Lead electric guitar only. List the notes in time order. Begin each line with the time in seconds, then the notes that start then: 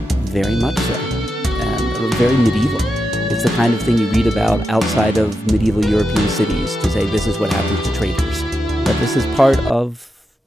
0.44 B4
0.77 A4
1.45 F#4
2.12 F#4
2.80 C#5
3.47 A4
5.83 B4
6.17 A4
6.84 G4
7.51 G4
8.19 E4
8.86 E4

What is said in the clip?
Very much so. And uh, very medieval. It's the kind of thing you read about outside of medieval European cities to say this is what happens to traitors. But this is part of